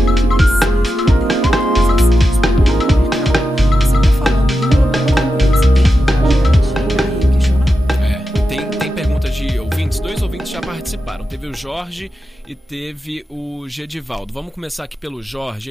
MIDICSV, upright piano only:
0, 0, Header, 1, 2, 480
1, 0, Start_track
1, 0, Tempo, 454545
1, 1138, Time_signature, 4, 2, 24, 8
1, 15590, End_track
2, 0, Start_track
2, 0, Title_t, "Upright piano"
2, 0, Program_c, 0, 0
2, 0, Control_c, 0, 64, 127
2, 0, Note_on_c, 0, 60, 90
2, 0, Note_on_c, 0, 63, 83
2, 0, Note_on_c, 0, 68, 101
2, 1094, Note_off_c, 0, 60, 0
2, 1112, Note_on_c, 0, 60, 98
2, 1116, Note_off_c, 0, 63, 0
2, 1133, Note_on_c, 0, 63, 94
2, 1137, Note_off_c, 0, 68, 0
2, 1152, Note_on_c, 0, 70, 111
2, 1473, Note_off_c, 0, 60, 0
2, 1487, Note_off_c, 0, 63, 0
2, 1489, Note_on_c, 0, 60, 95
2, 1497, Note_off_c, 0, 70, 0
2, 1525, Note_on_c, 0, 63, 83
2, 1569, Note_on_c, 0, 68, 102
2, 2677, Note_off_c, 0, 60, 0
2, 2696, Note_off_c, 0, 63, 0
2, 2702, Note_on_c, 0, 60, 93
2, 2718, Note_off_c, 0, 68, 0
2, 2728, Note_on_c, 0, 63, 87
2, 2746, Note_on_c, 0, 68, 100
2, 2777, Note_off_c, 0, 60, 0
2, 2792, Note_on_c, 0, 60, 90
2, 2797, Note_off_c, 0, 63, 0
2, 2806, Note_off_c, 0, 68, 0
2, 2813, Note_on_c, 0, 63, 87
2, 2834, Note_on_c, 0, 70, 105
2, 3023, Note_off_c, 0, 60, 0
2, 3026, Note_on_c, 0, 62, 90
2, 3028, Note_off_c, 0, 63, 0
2, 3044, Note_off_c, 0, 70, 0
2, 3044, Note_on_c, 0, 63, 82
2, 3068, Note_on_c, 0, 70, 95
2, 3072, Control_c, 0, 64, 0
2, 3240, Control_c, 0, 64, 127
2, 3385, Note_off_c, 0, 62, 0
2, 3401, Note_on_c, 0, 62, 95
2, 3402, Note_off_c, 0, 63, 0
2, 3415, Note_off_c, 0, 70, 0
2, 3437, Note_on_c, 0, 63, 82
2, 3480, Note_on_c, 0, 70, 98
2, 4934, Note_off_c, 0, 62, 0
2, 4952, Note_off_c, 0, 63, 0
2, 4956, Note_on_c, 0, 62, 102
2, 4973, Note_off_c, 0, 70, 0
2, 4973, Note_on_c, 0, 63, 94
2, 4994, Note_on_c, 0, 72, 115
2, 5305, Note_off_c, 0, 62, 0
2, 5321, Note_on_c, 0, 62, 95
2, 5327, Note_off_c, 0, 63, 0
2, 5338, Note_off_c, 0, 72, 0
2, 5363, Note_on_c, 0, 63, 83
2, 5406, Note_on_c, 0, 70, 101
2, 6514, Note_off_c, 0, 62, 0
2, 6534, Note_off_c, 0, 63, 0
2, 6550, Note_on_c, 0, 62, 93
2, 6556, Note_off_c, 0, 70, 0
2, 6568, Note_on_c, 0, 63, 84
2, 6593, Note_on_c, 0, 70, 101
2, 6615, Note_off_c, 0, 62, 0
2, 6631, Note_on_c, 0, 62, 91
2, 6634, Note_off_c, 0, 63, 0
2, 6650, Note_off_c, 0, 70, 0
2, 6650, Note_on_c, 0, 63, 83
2, 6674, Note_on_c, 0, 72, 97
2, 6862, Note_off_c, 0, 62, 0
2, 6872, Note_off_c, 0, 63, 0
2, 6884, Note_off_c, 0, 72, 0
2, 6890, Note_on_c, 0, 56, 87
2, 6911, Control_c, 0, 64, 0
2, 6912, Note_on_c, 0, 63, 78
2, 6931, Note_on_c, 0, 67, 93
2, 7113, Control_c, 0, 64, 127
2, 7229, Note_off_c, 0, 56, 0
2, 7245, Note_on_c, 0, 56, 86
2, 7257, Note_off_c, 0, 63, 0
2, 7266, Note_off_c, 0, 67, 0
2, 7289, Note_on_c, 0, 63, 78
2, 7332, Note_on_c, 0, 67, 97
2, 8776, Note_off_c, 0, 56, 0
2, 8798, Note_off_c, 0, 63, 0
2, 8802, Note_on_c, 0, 56, 94
2, 8819, Note_off_c, 0, 67, 0
2, 8822, Note_on_c, 0, 63, 86
2, 8844, Note_on_c, 0, 68, 105
2, 9150, Note_off_c, 0, 56, 0
2, 9165, Note_on_c, 0, 56, 86
2, 9171, Note_off_c, 0, 63, 0
2, 9183, Note_off_c, 0, 68, 0
2, 9209, Note_on_c, 0, 63, 78
2, 9250, Note_on_c, 0, 67, 92
2, 10356, Note_off_c, 0, 56, 0
2, 10377, Note_off_c, 0, 63, 0
2, 10397, Note_on_c, 0, 56, 82
2, 10398, Note_off_c, 0, 67, 0
2, 10416, Note_on_c, 0, 63, 77
2, 10437, Note_on_c, 0, 67, 94
2, 10472, Note_off_c, 0, 56, 0
2, 10481, Note_off_c, 0, 63, 0
2, 10492, Note_off_c, 0, 67, 0
2, 10496, Note_on_c, 0, 56, 83
2, 10518, Note_on_c, 0, 63, 78
2, 10535, Note_on_c, 0, 68, 93
2, 10715, Note_off_c, 0, 56, 0
2, 10719, Note_on_c, 0, 58, 83
2, 10725, Note_off_c, 0, 63, 0
2, 10734, Note_off_c, 0, 68, 0
2, 10748, Note_on_c, 0, 60, 73
2, 10753, Control_c, 0, 64, 0
2, 10763, Note_on_c, 0, 67, 90
2, 10907, Control_c, 0, 64, 127
2, 11080, Note_off_c, 0, 58, 0
2, 11095, Note_off_c, 0, 60, 0
2, 11101, Note_on_c, 0, 58, 85
2, 11102, Note_off_c, 0, 67, 0
2, 11141, Note_on_c, 0, 60, 74
2, 11187, Note_on_c, 0, 67, 94
2, 12624, Note_off_c, 0, 58, 0
2, 12644, Note_off_c, 0, 60, 0
2, 12645, Note_on_c, 0, 58, 88
2, 12664, Note_on_c, 0, 60, 82
2, 12667, Note_off_c, 0, 67, 0
2, 12690, Note_on_c, 0, 68, 96
2, 12991, Note_off_c, 0, 58, 0
2, 13007, Note_on_c, 0, 58, 78
2, 13013, Note_off_c, 0, 60, 0
2, 13026, Note_off_c, 0, 68, 0
2, 13048, Note_on_c, 0, 60, 74
2, 13092, Note_on_c, 0, 67, 86
2, 14196, Note_off_c, 0, 58, 0
2, 14217, Note_off_c, 0, 60, 0
2, 14239, Note_off_c, 0, 67, 0
2, 14591, Control_c, 0, 64, 0
2, 15590, End_track
0, 0, End_of_file